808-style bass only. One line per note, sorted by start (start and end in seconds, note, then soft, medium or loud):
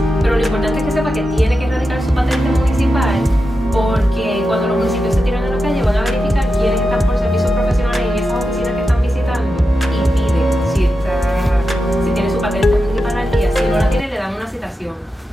0.00 0.20 F1 loud
0.21 1.34 F1 loud
1.38 2.05 C2 loud
2.09 2.53 C2 loud
2.55 2.78 C2 loud
2.79 3.15 C2 loud
3.14 3.25 C3 medium
3.26 3.70 G1 loud
3.73 3.95 G1 loud
3.96 4.18 G1 loud
5.13 5.80 F1 loud
5.84 6.28 F1 loud
6.30 6.53 F1 loud
6.54 6.99 F1 loud
7.00 7.26 F1 loud
7.24 7.46 F2 loud
7.47 7.70 F1 loud
7.71 8.84 F1 loud
8.88 9.55 C2 loud
9.59 10.03 C2 loud
10.05 10.28 C2 loud
10.28 10.65 C2 loud
10.64 10.75 C3 medium
10.76 11.20 G1 loud
11.22 11.45 G1 loud
11.46 12.59 G1 loud
12.63 13.30 F1 loud
13.34 13.78 F1 loud
13.80 14.00 F1 loud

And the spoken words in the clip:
Pero lo importante es que sepa que tiene que erradicar su patente municipal porque cuando los municipios se tiran a la calle van a verificar quiénes están por servicios profesionales en esas oficinas que están visitando y piden si está si tiene su patente municipal al día. Si no la tiene, le dan una citación.